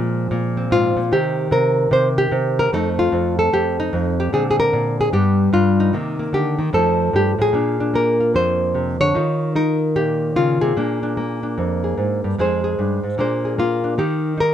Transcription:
0.00 0.30 A#2 medium
0.00 1.10 F3 soft
0.00 1.11 G#3 medium
0.00 0.57 C4 soft
0.00 0.72 G#4 soft
0.31 0.95 A#2 medium
0.57 1.12 C4 soft
0.71 0.96 G#2 medium
0.71 1.12 F4 medium
0.97 1.11 A#2 medium
1.11 1.50 C3 medium
1.11 2.72 D#3 soft
1.11 2.71 D#4 soft
1.11 1.92 G4 medium
1.51 1.90 C3 medium
1.51 1.92 A#4 loud
1.91 2.30 C3 medium
1.91 2.08 C5 medium
2.18 2.72 G4 loud
2.32 2.70 C3 medium
2.59 2.73 A#4 loud
2.73 3.11 F2 medium
2.73 4.32 A3 soft
2.73 4.32 C4 soft
2.73 3.53 D#4 soft
2.73 2.88 A4 medium
2.99 3.38 F4 medium
3.12 3.52 F2 medium
3.39 3.93 A4 medium
3.53 3.92 F2 medium
3.53 3.78 G4 medium
3.80 4.19 D#4 loud
3.93 4.32 F2 medium
4.20 4.33 G4 medium
4.33 4.72 A#2 medium
4.33 5.12 D3 soft
4.33 5.14 G#3 soft
4.33 5.14 C4 soft
4.33 4.43 G#4 medium
4.51 4.59 G#4 medium
4.60 4.99 A#4 loud
4.73 5.11 A#2 medium
5.01 5.09 G#4 medium
5.13 5.52 G2 medium
5.13 5.92 G3 soft
5.13 5.92 B3 soft
5.13 5.53 G4 medium
5.53 5.91 G2 medium
5.53 5.94 F4 medium
5.80 6.60 D#4 medium
5.93 6.32 C3 medium
5.93 6.57 D#3 soft
5.93 6.18 A#3 soft
6.19 6.72 A#3 soft
6.33 6.59 D3 medium
6.33 6.74 G4 medium
6.59 6.73 D#3 medium
6.73 7.13 F2 medium
6.73 7.52 F3 soft
6.73 7.53 A3 soft
6.73 7.15 D#4 soft
6.73 7.54 A4 medium
7.13 7.38 G2 medium
7.13 7.31 G4 medium
7.39 7.54 A2 medium
7.39 8.20 G#4 loud
7.53 8.34 A#2 medium
7.53 7.93 A#3 soft
7.53 7.79 D4 soft
7.80 9.14 D4 soft
7.94 9.14 A#3 medium
7.94 8.35 A#4 medium
8.20 9.16 F4 soft
8.34 9.15 F2 medium
8.34 9.00 C5 medium
8.74 9.00 C3 medium
9.01 9.15 D3 medium
9.01 9.55 C#5 loud
9.15 10.76 D#3 medium
9.15 9.54 D#4 soft
9.15 9.96 F4 soft
9.56 10.74 D#4 medium
9.56 10.36 A#4 loud
9.96 10.74 A#2 medium
9.96 10.61 G4 medium
10.36 10.62 C#3 medium
10.36 10.76 F4 medium
10.61 10.76 C3 medium
10.61 11.82 G#4 medium
10.77 11.57 A#2 medium
10.77 11.16 A#3 soft
10.77 11.02 D4 soft
11.03 11.42 D4 soft
11.17 12.36 A#3 medium
11.43 12.36 D4 medium
11.58 11.97 F2 medium
11.84 12.36 G#4 soft
11.98 12.23 G#2 medium
12.24 12.38 G2 medium
12.38 12.78 F2 medium
12.38 13.17 G#3 medium
12.38 13.17 D#4 medium
12.38 12.63 G#4 medium
12.38 13.18 C5 medium
12.64 13.17 G#4 medium
12.79 13.03 G2 medium
13.03 13.18 G#2 medium
13.18 13.98 A#2 medium
13.18 13.58 A#3 soft
13.18 13.83 D4 soft
13.18 13.44 G#4 soft
13.18 13.59 C5 soft
13.45 13.97 G#4 soft
13.58 13.98 A#3 medium
13.58 13.99 F4 medium
13.84 13.97 D4 soft
13.98 14.54 D#3 medium
13.98 14.37 D#4 soft
13.98 14.54 G4 medium
14.38 14.54 D#4 medium
14.38 14.54 A#4 medium

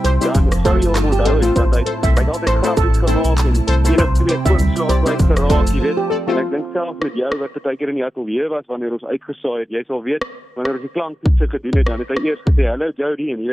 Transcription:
0.00 0.42 C3 medium
0.00 0.42 G3 medium
0.00 1.25 C4 medium
0.00 0.31 E4 medium
0.00 0.11 G4 medium
0.00 5.16 C5 medium
0.00 0.34 G5 medium
0.04 0.19 C2 medium
0.04 0.42 E4 medium
0.04 0.24 C5 medium
0.04 0.12 C5 medium
0.04 closed hi-hat medium
0.04 shaker medium
0.21 0.32 G3 medium
0.21 0.32 C4 medium
0.21 0.32 E4 medium
0.21 0.32 G4 medium
0.21 0.32 C5 medium
0.21 shaker medium
0.35 0.84 F1 loud
0.35 1.63 F3 medium
0.35 1.55 F4 medium
0.35 1.55 A5 medium
0.35 kick loud
0.35 shaker medium
0.52 cross-stick loud
0.52 shaker medium
0.64 0.78 A3 medium
0.64 2.16 A3 medium
0.64 0.78 C4 medium
0.64 0.79 F4 medium
0.64 0.76 A4 medium
0.64 0.79 A4 medium
0.64 0.79 C5 medium
0.64 kick loud
0.64 closed hi-hat medium
0.64 shaker medium
0.82 1.27 G1 medium
0.82 shaker medium
0.95 1.63 F4 medium
0.95 cross-stick medium
0.95 clap medium
0.95 shaker medium
1.12 1.21 G4 medium
1.12 shaker medium
1.12 shaker soft
1.25 1.51 A1 loud
1.25 1.86 C4 medium
1.25 1.32 A4 medium
1.25 1.33 C5 medium
1.25 closed hi-hat medium
1.25 high timbale medium
1.25 shaker medium
1.42 1.53 A3 medium
1.42 1.53 C4 medium
1.42 1.51 F4 medium
1.42 1.53 F4 medium
1.42 1.53 A4 medium
1.42 1.54 C5 medium
1.42 shaker medium
1.56 1.81 A1 loud
1.56 3.98 A2 medium
1.56 3.96 E4 medium
1.56 1.76 C5 loud
1.56 3.96 A5 medium
1.56 kick loud
1.56 shaker medium
1.73 shaker medium
1.86 2.77 C4 medium
1.86 1.93 A4 medium
1.86 1.93 C5 medium
1.86 closed hi-hat medium
1.86 shaker medium
2.02 2.29 B1 loud
2.02 2.14 A3 medium
2.02 2.14 C4 medium
2.02 2.14 E4 medium
2.02 2.14 A4 medium
2.02 2.14 C5 medium
2.02 2.23 E5 medium
2.02 kick medium
2.02 shaker medium
2.16 3.06 A3 medium
2.16 cross-stick loud
2.16 shaker medium
2.34 shaker medium
2.46 2.61 A1 medium
2.46 3.37 E4 medium
2.46 2.53 A4 medium
2.46 2.66 C5 medium
2.46 2.54 C5 medium
2.46 cross-stick loud
2.46 closed hi-hat medium
2.46 shaker medium
2.63 2.74 A3 medium
2.63 2.74 C4 medium
2.63 2.75 E4 medium
2.63 2.75 A4 medium
2.63 2.75 C5 medium
2.63 shaker medium
2.77 3.17 A1 loud
2.77 3.68 C4 medium
2.77 3.22 A4 loud
2.77 kick loud
2.77 shaker medium
2.94 shaker medium
3.07 3.21 A3 medium
3.07 4.05 A3 medium
3.07 3.21 C4 medium
3.07 3.21 E4 medium
3.07 3.21 A4 medium
3.07 3.21 C5 medium
3.07 closed hi-hat medium
3.07 shaker medium
3.24 3.61 B1 loud
3.24 shaker medium
3.38 4.05 E4 medium
3.38 clap medium
3.38 shaker medium
3.55 shaker medium
3.55 shaker soft
3.67 3.93 C2 loud
3.67 4.28 C4 medium
3.67 3.75 A4 medium
3.67 3.75 C5 loud
3.67 closed hi-hat medium
3.67 shaker medium
3.84 3.95 A3 medium
3.84 3.96 C4 medium
3.84 3.96 E4 medium
3.84 3.96 A4 medium
3.84 3.96 C5 medium
3.84 shaker medium
3.98 4.24 C2 loud
3.98 5.26 C3 medium
3.98 5.18 E4 medium
3.98 4.18 C5 loud
3.98 5.18 G5 medium
3.98 kick loud
3.98 shaker medium
4.15 shaker medium
4.28 6.10 C4 medium
4.28 4.35 G4 medium
4.28 4.36 C5 medium
4.28 closed hi-hat medium
4.28 shaker medium
4.45 4.71 D2 medium
4.45 4.56 G3 medium
4.45 4.56 C4 medium
4.45 4.56 E4 medium
4.45 4.57 G4 medium
4.45 4.57 A4 medium
4.45 4.65 E5 medium
4.45 kick medium
4.45 shaker medium
4.59 5.26 G3 medium
4.59 shaker medium
4.76 shaker medium
4.89 5.03 C2 medium
4.89 5.26 E4 medium
4.89 4.96 G4 medium
4.89 5.09 C5 medium
4.89 4.96 D5 medium
4.89 closed hi-hat medium
4.89 shaker medium
5.06 5.17 G3 medium
5.06 5.17 C4 medium
5.06 5.17 E4 medium
5.06 5.17 G4 medium
5.06 5.17 C5 medium
5.06 high timbale medium
5.06 shaker medium
5.19 5.68 F1 loud
5.19 6.48 F3 medium
5.19 6.40 F4 medium
5.19 6.40 C5 medium
5.19 6.40 A5 medium
5.19 kick medium
5.19 shaker medium
5.36 cross-stick loud
5.36 high timbale medium
5.36 shaker medium
5.49 5.63 A3 medium
5.49 6.98 A3 medium
5.49 5.63 C4 medium
5.49 5.63 F4 medium
5.49 5.61 A4 medium
5.49 5.64 A4 medium
5.49 5.64 C5 medium
5.49 kick loud
5.49 closed hi-hat medium
5.49 shaker medium
5.67 5.80 G1 medium
5.67 shaker medium
5.80 6.48 F4 medium
5.97 6.06 G4 medium
6.10 6.98 C4 medium
6.10 6.17 A4 medium
6.10 6.18 D5 medium
6.27 6.38 A3 medium
6.27 6.38 C4 medium
6.27 6.38 F4 medium
6.27 6.36 F4 medium
6.27 6.38 A4 medium
6.27 6.38 C5 medium
7.02 cross-stick medium
7.32 cross-stick medium
10.21 cross-stick medium
10.65 cross-stick medium
11.26 kick loud
11.73 kick medium
11.86 cross-stick medium
12.17 cross-stick medium
12.47 kick medium

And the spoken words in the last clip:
dan sou jy hom onthou het want hy hy het altyd grappies gemaak en een of twee kwinkslae kwyt geraak, jy weet en ek dink selfs met jou wat baie keer in die ateljee was wanneer ons uitgesaai het, jy sal weet wanneer ons die klanktoetse gedoen het, dan het hy eers gesê hallo Jody en jy